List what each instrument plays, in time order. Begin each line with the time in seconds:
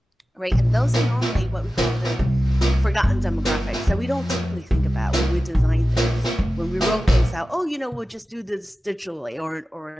0.52 upright bass A#1, brush sweep, kick
0.94 snare, hi-hat pedal
1.21 snare
1.35 upright bass A1, brush sweep, kick
1.77 upright bass A#1, snare, hi-hat pedal
2.04 snare
2.19 upright bass C2, brush sweep, kick
2.61 snare, hi-hat pedal
3.03 upright bass G1, brush sweep, kick
3.45 snare, hi-hat pedal
3.73 snare
3.87 upright bass F2, brush sweep, kick
4.29 snare, hi-hat pedal
4.71 upright bass C2, brush sweep, kick
5.13 snare, hi-hat pedal
5.55 upright bass A#1, brush sweep, kick
5.96 snare, hi-hat pedal
6.24 snare
6.39 upright bass F1, brush sweep, kick
6.81 snare, hi-hat pedal
7.08 upright bass A#1, kick, snare, crash